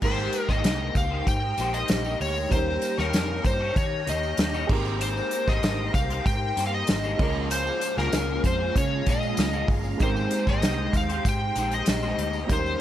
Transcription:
0.00 G#1 G#3 A#3 D#4 G4 A#4 C5 G5 A#5 C6, kick, crash, tambourine
0.04 A#4 C5
0.18 tambourine
0.33 closed hi-hat, tambourine
0.48 G#1 G#3 A#3 D#4 G4 C5 D#5, kick, snare, tambourine
0.64 C2, snare, closed hi-hat, tambourine
0.95 C#2 F5, kick, closed hi-hat, tambourine
1.10 D#4 G4 C5
1.27 G#2 G5, kick, closed hi-hat, tambourine
1.57 A#1 A#3 D#4 G4 C5, closed hi-hat, tambourine
1.74 D#5, closed hi-hat
1.88 A#1, snare, closed hi-hat, tambourine
2.04 G#3 A#3 D#4 G4, tambourine
2.20 D2 C#5, open hi-hat
2.35 tambourine
2.49 D#2 G3 A#3 C#4 D#4 G4 C5 D#5 G5 A#5, kick, closed hi-hat, tambourine
2.54 A#4
2.82 closed hi-hat, tambourine
2.97 D#2 D#3 G3 A#3 D#4 G4 A#4 C#5, snare, tambourine
3.13 F2, snare, closed hi-hat, tambourine
3.44 G2 C5, kick, closed hi-hat, tambourine
3.60 A#3 D#4 G4 C#5
3.76 D#3 C#5, kick, closed hi-hat, tambourine
4.06 D#2 A#3 D#4 G4 C#5 D#5, closed hi-hat, tambourine
4.23 tambourine
4.37 D#2, snare, closed hi-hat, tambourine
4.54 D#3 G3 A#3 D#4 G4 C#5, tambourine
4.67 G#1 G#3 A#3 C4 D#4 G4 G#4 A#4 C5 A#5, kick, crash
4.71 A#4 C5
4.85 tambourine
5.01 C5, closed hi-hat, tambourine
5.17 tambourine
5.31 closed hi-hat, tambourine
5.47 G#1 G#3 A#3 D#4 G4 C5 D#5, kick, snare, tambourine
5.63 G#1, snare, closed hi-hat, tambourine
5.94 C2 F5, kick, closed hi-hat, tambourine
6.09 D#4 G4 C5, closed hi-hat
6.26 G#2 G5, kick, closed hi-hat, tambourine
6.56 G2 A#3 D#4 G4 C5, closed hi-hat, tambourine
6.67 F5
6.75 D#5
6.87 G#1, snare, closed hi-hat, tambourine
7.03 G#3 A#3 D#4 G4 C5, tambourine
7.17 C#2 C#3 F3 G#3 A#3 C#4 F4 G#4 F5 A#5, kick, crash
7.22 A#4
7.50 C5, closed hi-hat, tambourine
7.67 tambourine
7.81 closed hi-hat, tambourine
7.97 C#2 C#3 F3 A#3 F4 G#4 A#4, snare, tambourine
8.12 C#2, snare, closed hi-hat, tambourine
8.44 F2 C5, kick, closed hi-hat, tambourine
8.59 A#3 F4 G#4
8.75 C#3 C#5, kick, closed hi-hat, tambourine
9.06 A#2 F3 A#3 F4 G#4 D#5, kick, closed hi-hat, tambourine
9.23 tambourine
9.37 C#2, snare, closed hi-hat, tambourine
9.53 C#3 F3 A#3 F4 G#4, tambourine
9.68 G1, kick, open hi-hat
9.84 tambourine
9.98 G#1 G#3 A#3 C4 D#4 G4 C5 G5, kick, closed hi-hat, tambourine
10.03 A#4 C5
10.16 tambourine
10.31 closed hi-hat, tambourine
10.46 G#1 G#3 A#3 D#4 G4 C5 D#5, kick, snare, tambourine
10.62 C2, snare, closed hi-hat, tambourine
10.93 D#2 F5, kick, closed hi-hat, tambourine
11.09 D#4 G4 C5, closed hi-hat
11.25 G#2 G5, kick, closed hi-hat, tambourine
11.55 A#1 A#3 D#4 G4 C5, closed hi-hat, tambourine
11.71 D#5, closed hi-hat
11.86 A#1, snare, closed hi-hat, tambourine
12.02 G#3 A#3 D#4 G4 C5, tambourine
12.18 D2, closed hi-hat
12.33 tambourine
12.47 D#2 G3 A#3 C#4 D#4 G4 D#5, kick, closed hi-hat, tambourine
12.51 G4 A#4 C5
12.66 tambourine

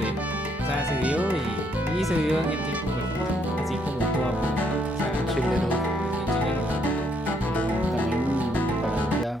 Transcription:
Already playing: D2
0.02 G3 G4 A4 C5 G5, high bongo, high conga, high timbale, short guiro, claves
0.16 D3 D4 A4 D5, high bongo, high conga, long guiro
0.31 G3 G4 G5, high bongo, high conga, high timbale
0.45 high bongo, high conga, high timbale, low timbale, short guiro, claves
0.59 B1 B3 B4 E5 G5 B5, high bongo, high conga, short guiro
0.73 F#5 A5, high bongo, high conga, high timbale, long guiro
0.87 D2 E4 E5 E6, high conga, high timbale, claves
1.01 E2 B4 F#5, high bongo, low bongo, high conga, high timbale, low timbale, short guiro
1.16 B3 F#4 A4 B4 B5, high bongo, high conga, short guiro
1.30 high bongo, high timbale, long guiro, claves
1.45 G3 G4 G5, high bongo, high conga, high timbale
1.59 high bongo, high conga, low timbale, short guiro
1.73 A1 C4 E4 B4 C5 C6, high bongo, high conga, high timbale, short guiro
1.87 high bongo, high conga, low conga, high timbale, long guiro, claves
2.02 E4 E5 E6, high conga
2.15 D2, high bongo, low bongo, high conga, high timbale, low timbale, short guiro
2.30 G3 G4 A4 C5 G5, high bongo, high conga, high timbale, short guiro, claves
2.44 D3 D4 A4 D5, high bongo, high timbale, long guiro
2.53 high timbale
2.58 G3 G4 G5, high bongo, high conga
2.63 high timbale
2.72 A4 D5, high bongo, high conga, high timbale, short guiro, claves
2.82 low timbale
2.86 B1 B3 B4 E5 B5, high bongo, high conga, short guiro
2.91 low timbale
3.01 high bongo, high conga, low timbale, long guiro
3.11 low timbale
3.15 D2 A2 F#3 E4 E5 E6, low bongo, high conga, claves
3.20 low timbale
3.29 E2, low bongo, high conga, low timbale, short guiro
3.43 B2 G3 B3 B4 B5, low bongo, high conga, short guiro
3.48 low timbale
3.58 cowbell, high conga, low agogo, long guiro, claves
3.72 G3 G4 B4, high conga
3.86 cowbell, high conga, low agogo, short guiro
4.00 A1 E3 F#3 B3 E4 E5, cowbell, high conga, short guiro
4.14 E3 A3 C4, cowbell, high conga, low conga, low agogo, long guiro, claves
4.28 E3 A3 B3 A4 C5, high conga
4.42 D2 E3, cowbell, high conga, low timbale, low agogo, short guiro
4.56 D3 F#3 A3 D4 D5, cowbell, high conga, low agogo, short guiro, claves
4.71 D3 D4 D5, cowbell, high conga, long guiro
4.85 high conga, low agogo
4.99 E3 G3 G4 A4, cowbell, high conga, low agogo, short guiro, claves
5.13 B1 A2 D3 E3, cowbell, short guiro
5.28 E3 E4 E5, cowbell, high conga, low agogo, long guiro
5.42 A2 F#3 A3 A4 B4, high conga, low agogo, claves
5.56 E2, cowbell, high conga, short guiro
5.70 B2 E3 F#3 G3 E4 E5, cowbell, low agogo, short guiro
5.84 cowbell, high conga, low agogo, long guiro, claves
5.99 G3 G4 B4, high conga
6.13 cowbell, high conga, low agogo, short guiro
6.27 A1 E3 F#3 B3 E4 E5, cowbell, high conga, short guiro
6.41 E3 A3 C4, cowbell, high conga, low conga, low agogo, long guiro, claves
6.56 E3 A3 B3 A4 C5
6.69 D2 E3, cowbell, high conga, low agogo, short guiro
6.83 D3 F#3 A3 D4 D5, cowbell, high conga, low agogo, short guiro, claves
6.98 D3 D4 D5, cowbell, long guiro
7.12 high conga, low agogo
7.26 E3 G3 G4 A4, cowbell, high conga, low agogo, short guiro, claves
7.40 B1 A2 D3 E3, cowbell, high conga, short guiro
7.55 E3 E4 E5, cowbell, high conga, low agogo, long guiro
7.69 A2 F#3 A3 A4 B4, high conga, low agogo, claves
7.83 E2, cowbell, high conga, short guiro
7.97 B2 E3 F#3 G3 E4 E5, cowbell, high conga, low agogo, short guiro
8.11 cowbell, high conga, low agogo, long guiro, claves
8.26 G3 G4 B4, high conga
8.40 cowbell, high conga, low agogo, short guiro
8.54 A1 E3 F#3 B3 E4 E5, cowbell, high conga, short guiro
8.69 E3 A3 C4, cowbell, high conga, low conga, low agogo, long guiro, claves
8.83 E3 A3 B3 A4 C5, high conga
8.97 D2 E3, cowbell, high conga, low agogo, short guiro
9.11 D3 F#3 A3 D4 D5, cowbell, high conga, low agogo, short guiro, claves

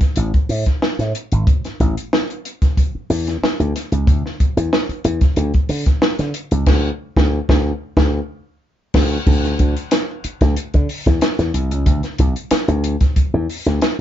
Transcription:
0.01 kick, snare, closed hi-hat
0.16 A1, closed hi-hat
0.34 kick, closed hi-hat
0.49 A2, open hi-hat
0.66 kick, snare, closed hi-hat
0.82 snare
0.99 A2, snare, closed hi-hat
1.15 closed hi-hat
1.32 G#1, closed hi-hat
1.47 kick, closed hi-hat
1.64 snare, closed hi-hat
1.80 A1, kick, closed hi-hat
1.97 closed hi-hat
2.13 snare
2.30 closed hi-hat
2.45 closed hi-hat
2.62 kick, snare, closed hi-hat
2.77 kick, closed hi-hat
2.95 muted slap bass stroke
3.10 E2, open hi-hat
3.27 snare, closed hi-hat
3.42 muted slap bass stroke, snare
3.60 D2, closed hi-hat
3.76 snare, closed hi-hat
3.92 C#2, closed hi-hat
4.07 D2, kick, closed hi-hat
4.26 snare
4.40 kick, closed hi-hat
4.57 E2, closed hi-hat
4.73 snare
4.89 muted slap bass stroke, closed hi-hat
5.04 E2, closed hi-hat
5.21 kick, snare, closed hi-hat
5.36 D2, closed hi-hat
5.54 kick, closed hi-hat
5.69 D3, open hi-hat
5.86 kick, snare, closed hi-hat
6.02 snare
6.19 D3, snare, closed hi-hat
6.34 closed hi-hat
6.51 C#2, closed hi-hat
6.66 D2, kick, snare, crash
7.17 D2, kick, snare
7.49 D2, kick, snare
7.97 D2, kick, snare
8.94 D2, kick, snare, crash
9.27 D2, kick, crash
9.44 snare, closed hi-hat
9.59 D2, kick, closed hi-hat
9.77 closed hi-hat
9.91 snare, closed hi-hat
10.24 muted slap bass stroke, closed hi-hat
10.41 D2, kick, snare, closed hi-hat
10.56 muted slap bass stroke, closed hi-hat
10.74 D3, kick, closed hi-hat
10.89 open hi-hat
11.06 E2, kick, snare, closed hi-hat
11.21 snare, closed hi-hat
11.39 E2, snare, closed hi-hat
11.54 C2, closed hi-hat
11.71 C#2, closed hi-hat
11.86 D2, kick, closed hi-hat
12.03 snare, closed hi-hat
12.18 C2, kick, closed hi-hat
12.36 closed hi-hat
12.51 muted slap bass stroke, snare, closed hi-hat
12.68 D2, closed hi-hat
12.84 closed hi-hat
13.01 kick, snare, closed hi-hat
13.16 kick, closed hi-hat
13.34 E2
13.50 open hi-hat
13.66 D2, snare, closed hi-hat
13.82 snare, closed hi-hat

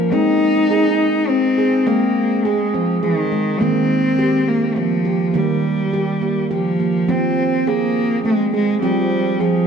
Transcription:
Already playing: F3 A#3
0.12 G#3 C4 D#4
0.71 G#4
1.29 C4
1.58 G#4
1.86 G#3 A#3 C4
2.45 G#3 G#4
2.74 F3 C4
3.03 D#3 G#4
3.32 G#3
3.61 D#3 A#3 C4
4.19 G4
4.48 A#3
4.76 F3 A#3
5.05 G4
5.34 D#3 G3 A#3
5.93 G4
6.21 A#3
6.51 F3 G4
6.80 A#3
7.08 F3 C4
7.67 A#3 G#4
8.25 G#3 C4
8.54 G#3 G#4
8.82 F3 G3 C4
9.40 F3 G#4

